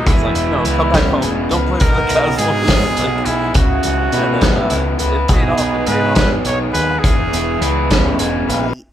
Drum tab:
HH |xxxxxx|xxxxxx|xxxxxx|xxxxxx|
SD |---o--|---o--|---o--|---o--|
BD |o--o--|o--o--|o--o--|o--o--|

HH |xxxxxx|
SD |---o--|
BD |o--o--|